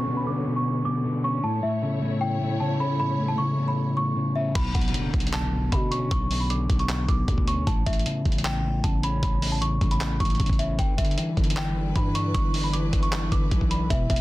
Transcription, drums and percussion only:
4.55 kick, closed hi-hat, crash
4.75 kick, closed hi-hat
4.81 closed hi-hat
4.88 closed hi-hat
4.94 closed hi-hat
5.14 kick, closed hi-hat
5.20 closed hi-hat
5.27 closed hi-hat
5.33 clap, closed hi-hat
5.72 kick, closed hi-hat
5.92 closed hi-hat
6.11 kick, closed hi-hat
6.31 open hi-hat
6.50 closed hi-hat
6.70 kick, closed hi-hat
6.79 closed hi-hat
6.89 clap, closed hi-hat
7.08 kick, closed hi-hat
7.28 kick, closed hi-hat
7.38 kick
7.48 closed hi-hat
7.67 kick, closed hi-hat
7.86 kick, closed hi-hat
7.93 closed hi-hat
7.99 closed hi-hat
8.06 closed hi-hat
8.25 kick, closed hi-hat
8.32 closed hi-hat
8.38 closed hi-hat
8.45 clap, closed hi-hat
8.84 kick, closed hi-hat
9.03 closed hi-hat
9.23 kick, closed hi-hat
9.42 open hi-hat
9.62 closed hi-hat
9.81 kick, closed hi-hat
9.91 closed hi-hat
10.01 clap, closed hi-hat
10.20 kick, closed hi-hat
10.25 closed hi-hat
10.30 closed hi-hat
10.35 closed hi-hat
10.40 kick, closed hi-hat
10.46 kick, closed hi-hat
10.53 closed hi-hat
10.59 closed hi-hat
10.79 kick, closed hi-hat
10.98 kick, closed hi-hat
11.05 closed hi-hat
11.11 closed hi-hat
11.18 closed hi-hat
11.37 kick, closed hi-hat
11.44 closed hi-hat
11.50 closed hi-hat
11.57 clap, closed hi-hat
11.96 kick, closed hi-hat
12.15 closed hi-hat
12.34 kick, closed hi-hat
12.54 open hi-hat
12.73 closed hi-hat
12.93 kick, closed hi-hat
13.03 closed hi-hat
13.12 clap, closed hi-hat
13.32 kick, closed hi-hat
13.51 kick, closed hi-hat
13.61 kick
13.71 closed hi-hat
13.90 kick, closed hi-hat
14.10 kick, closed hi-hat
14.16 closed hi-hat

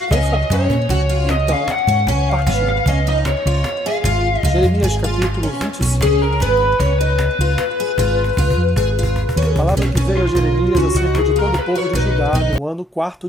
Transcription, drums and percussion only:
0.11 cajon bass
0.31 cajon slap
0.50 cajon bass
0.70 cajon bass, cajon slap
0.89 cajon bass
1.09 cajon slap
1.29 cajon slap
1.48 cajon slap
1.68 cajon slap
1.87 cajon bass
2.07 cajon bass
2.27 cajon slap
2.47 cajon bass
2.67 cajon slap
2.86 cajon bass, cajon slap
3.06 cajon slap
3.25 cajon slap
3.45 cajon slap
3.64 cajon slap
3.85 cajon slap
4.04 cajon bass
4.24 cajon slap
4.43 cajon bass, cajon slap
4.63 cajon bass
4.83 cajon bass, cajon slap
5.02 cajon slap
5.22 cajon slap
5.42 cajon slap
5.61 cajon slap
5.81 cajon bass
6.01 cajon bass
6.21 cajon slap
6.40 cajon bass, cajon slap
6.60 cajon slap
6.80 cajon bass
7.00 cajon slap
7.19 cajon slap
7.39 cajon slap
7.58 cajon slap
7.79 cajon slap
7.98 cajon bass, cajon slap
8.18 cajon slap
8.24 cajon slap
8.37 cajon bass
8.50 cajon bass
8.76 cajon bass, cajon slap
8.97 cajon slap
9.03 cajon bass
9.16 cajon bass, cajon slap
9.29 cajon bass
9.36 cajon slap
9.42 cajon slap
9.56 cajon bass
9.69 cajon bass
9.75 cajon slap
9.82 cajon slap
9.95 cajon bass
10.15 cajon slap
10.35 cajon bass
10.55 cajon slap
10.75 cajon bass
10.95 cajon bass
11.15 cajon slap
11.35 cajon slap
11.54 cajon slap
11.74 cajon slap
11.94 cajon bass
12.14 cajon slap
12.33 cajon bass
12.53 cajon bass

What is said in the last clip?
confortaram. Então partiram. Jeremias capítulo 25. Palavra que veio a Jeremias acerca de todo o povo de Judá no ano quarto